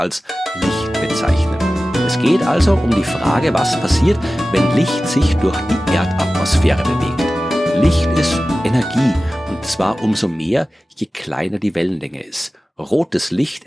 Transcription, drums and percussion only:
0.62 pandeiro, shaker, surdo
0.79 pandeiro, shaker, surdo
0.94 pandeiro, shaker
1.10 pandeiro, shaker
1.28 pandeiro, shaker, surdo
1.45 pandeiro, shaker
1.60 pandeiro, shaker, surdo
1.76 pandeiro, shaker, surdo
1.94 pandeiro, shaker, surdo
2.11 pandeiro, shaker
2.26 pandeiro, shaker
2.42 pandeiro, shaker
2.60 pandeiro, shaker, surdo
2.77 pandeiro, shaker, surdo
2.91 pandeiro
3.07 pandeiro, shaker, surdo
3.25 pandeiro, shaker, surdo
3.42 pandeiro, shaker, surdo
3.57 pandeiro, shaker
3.72 pandeiro, shaker
3.90 pandeiro, shaker, surdo
4.08 pandeiro, shaker
4.22 pandeiro, surdo
4.38 pandeiro, shaker, surdo
4.56 pandeiro, shaker, surdo
4.73 pandeiro, shaker
4.88 pandeiro
5.04 pandeiro, shaker
5.22 pandeiro, shaker, surdo
5.39 pandeiro, shaker, surdo
5.53 pandeiro, shaker
5.69 pandeiro, shaker, surdo
5.87 pandeiro, shaker, surdo
6.04 pandeiro, shaker, surdo
6.19 pandeiro, shaker
6.35 pandeiro, shaker
6.52 pandeiro, shaker, surdo
6.69 pandeiro, shaker
6.85 pandeiro, shaker
7.00 pandeiro, shaker, surdo
7.18 pandeiro, shaker, surdo
7.35 pandeiro, shaker
7.51 pandeiro, shaker
7.66 pandeiro, shaker
7.84 pandeiro, shaker, surdo
8.01 pandeiro, shaker, surdo
8.16 pandeiro
8.31 pandeiro, shaker, surdo
8.49 pandeiro, shaker, surdo
8.66 pandeiro, shaker, surdo
8.81 pandeiro
8.96 pandeiro, shaker
9.15 pandeiro, shaker, surdo
9.31 pandeiro, shaker
9.46 pandeiro, surdo
9.62 pandeiro, shaker, surdo
9.80 pandeiro, shaker, surdo
9.97 pandeiro, shaker
10.12 pandeiro, shaker
10.27 pandeiro, shaker
10.45 pandeiro, shaker, surdo
10.62 pandeiro, shaker, surdo
10.77 pandeiro, shaker
10.93 pandeiro, shaker, surdo

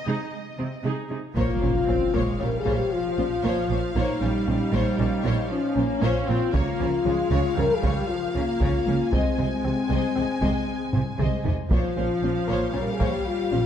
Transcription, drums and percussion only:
1.36 taiko
6.54 taiko
7.83 taiko
8.61 taiko
9.13 taiko
10.42 taiko
10.93 taiko low-mid
11.19 taiko mid
11.45 taiko low
11.71 taiko
13.00 taiko

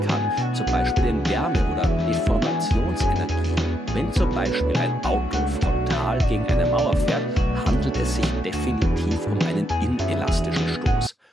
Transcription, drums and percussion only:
0.09 snare, closed hi-hat
0.37 closed hi-hat
0.67 closed hi-hat
0.96 kick, closed hi-hat
1.25 snare, closed hi-hat
1.55 kick, closed hi-hat
1.84 kick, closed hi-hat
1.99 snare
2.13 closed hi-hat
2.27 kick
2.42 snare, closed hi-hat
2.71 kick, closed hi-hat
3.00 kick, closed hi-hat
3.16 closed hi-hat
3.29 closed hi-hat
3.44 closed hi-hat
3.57 snare, closed hi-hat
3.88 closed hi-hat
4.16 kick, closed hi-hat
4.31 snare
4.45 closed hi-hat
4.75 snare, closed hi-hat
5.03 closed hi-hat
5.33 closed hi-hat
5.61 kick, closed hi-hat
5.90 snare, closed hi-hat
6.20 kick, closed hi-hat
6.49 kick, closed hi-hat
6.64 snare
6.78 closed hi-hat
6.93 kick
7.08 snare, closed hi-hat
7.36 kick, closed hi-hat
7.66 kick, closed hi-hat
7.94 closed hi-hat
8.23 snare, closed hi-hat
8.53 closed hi-hat
8.82 kick, closed hi-hat
8.96 snare
9.11 closed hi-hat
9.40 snare, closed hi-hat
9.69 closed hi-hat
9.99 closed hi-hat
10.27 kick, closed hi-hat
10.56 snare, closed hi-hat
10.86 kick, closed hi-hat

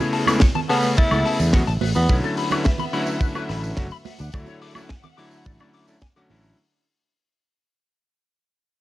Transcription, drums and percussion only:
0.13 open hi-hat
0.27 tambourine, high conga, high woodblock
0.40 kick, snare, tambourine
0.55 tambourine, low conga
0.69 open hi-hat
0.83 tambourine
0.97 kick, tambourine
1.11 tambourine, high conga, high woodblock
1.25 open hi-hat
1.39 tambourine
1.53 kick, snare, tambourine
1.67 snare, tambourine
1.81 open hi-hat, high conga
1.95 tambourine, high bongo
2.09 kick, tambourine
2.24 tambourine, high bongo
2.37 open hi-hat
2.51 tambourine, high conga, high woodblock
2.64 kick, snare, tambourine
2.78 tambourine, low conga
2.93 open hi-hat
3.06 tambourine
3.21 kick, tambourine
3.35 tambourine, high conga, high woodblock
3.49 snare, open hi-hat
3.64 tambourine
3.77 kick, snare, tambourine
3.91 tambourine
4.05 open hi-hat, high conga
4.19 tambourine, high bongo
4.32 kick, tambourine, high woodblock
4.46 tambourine, high bongo
4.62 open hi-hat
4.75 tambourine, high conga, high woodblock
4.89 kick, snare, tambourine
5.03 tambourine, low conga
5.18 open hi-hat
5.31 tambourine
5.45 kick, tambourine
5.60 tambourine, high conga, high woodblock
5.74 open hi-hat
5.88 tambourine
6.01 kick, snare, tambourine
6.16 snare, tambourine
6.30 open hi-hat, high conga
6.44 tambourine, high bongo

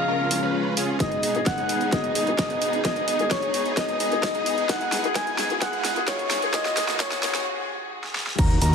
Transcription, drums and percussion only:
0.31 open hi-hat
0.77 open hi-hat
1.00 kick, snare, closed hi-hat
1.12 closed hi-hat
1.23 open hi-hat
1.35 closed hi-hat
1.46 kick, snare, closed hi-hat
1.58 closed hi-hat
1.69 open hi-hat
1.81 closed hi-hat
1.92 kick, snare, closed hi-hat
2.04 closed hi-hat
2.15 open hi-hat
2.27 closed hi-hat
2.38 kick, snare, closed hi-hat
2.50 closed hi-hat
2.62 open hi-hat
2.73 closed hi-hat
2.85 kick, snare, closed hi-hat
2.96 closed hi-hat
3.08 open hi-hat
3.19 closed hi-hat
3.31 kick, snare, closed hi-hat
3.42 closed hi-hat
3.54 open hi-hat
3.66 closed hi-hat
3.77 kick, snare, closed hi-hat
3.89 closed hi-hat
4.00 open hi-hat
4.12 closed hi-hat
4.23 kick, snare, closed hi-hat
4.35 closed hi-hat
4.46 open hi-hat
4.58 closed hi-hat
4.69 kick, snare, closed hi-hat
4.81 closed hi-hat
4.92 snare, open hi-hat
5.04 closed hi-hat
5.15 kick, snare, closed hi-hat
5.27 closed hi-hat
5.38 snare, open hi-hat
5.50 closed hi-hat
5.62 kick, snare, closed hi-hat
5.73 closed hi-hat
5.85 snare, open hi-hat
5.96 closed hi-hat
6.08 kick, snare, closed hi-hat
6.19 closed hi-hat
6.31 snare, open hi-hat
6.42 closed hi-hat
6.54 kick, snare, closed hi-hat
6.65 snare, closed hi-hat
6.77 snare, open hi-hat
6.88 snare, closed hi-hat
7.00 kick, snare, closed hi-hat
7.12 snare, closed hi-hat
7.23 snare, open hi-hat
7.35 snare, closed hi-hat
8.04 snare
8.15 snare
8.27 snare
8.39 kick, closed hi-hat, crash, cabasa
8.50 closed hi-hat
8.62 open hi-hat, cabasa

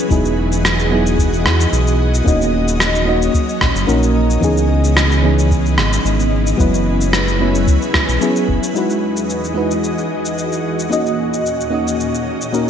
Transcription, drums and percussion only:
0.11 kick, shaker
0.25 shaker
0.52 shaker
0.65 cross-stick, shaker
0.80 shaker
1.07 shaker
1.19 kick, shaker
1.34 shaker
1.46 cross-stick
1.61 shaker
1.73 shaker
1.88 shaker
2.15 shaker
2.26 kick, shaker
2.42 shaker
2.68 shaker
2.80 cross-stick, shaker
2.95 shaker
3.22 shaker
3.34 kick, shaker
3.49 shaker
3.61 kick, cross-stick
3.76 shaker
3.89 shaker
4.03 shaker
4.31 shaker
4.43 kick, shaker
4.57 shaker
4.85 shaker
4.97 cross-stick, shaker
5.12 shaker
5.39 shaker
5.51 kick, shaker
5.66 shaker
5.78 cross-stick
5.93 shaker
6.06 shaker
6.20 shaker
6.47 shaker
6.59 kick, shaker
6.74 shaker
7.01 shaker
7.13 cross-stick, shaker
7.28 shaker
7.55 shaker
7.68 kick, shaker
7.82 shaker
7.94 kick, cross-stick
8.09 shaker
8.22 shaker
8.36 shaker
8.48 kick
8.63 shaker
8.76 shaker
8.90 shaker
9.17 shaker
9.30 shaker
9.44 shaker
9.71 shaker
9.84 shaker
9.98 shaker
10.25 shaker
10.38 shaker
10.52 shaker
10.80 shaker
10.92 shaker
11.06 shaker
11.34 shaker
11.46 shaker
11.61 shaker
11.88 shaker
12.00 shaker
12.15 shaker
12.42 shaker
12.54 shaker

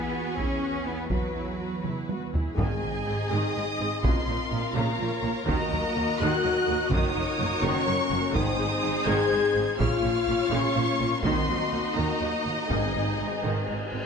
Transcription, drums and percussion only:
0.37 taiko
1.10 taiko
1.84 taiko mid
2.09 taiko high
2.34 taiko low
2.58 taiko
4.04 taiko
5.48 taiko
6.92 taiko
8.34 taiko
9.80 taiko
11.23 taiko
12.70 taiko

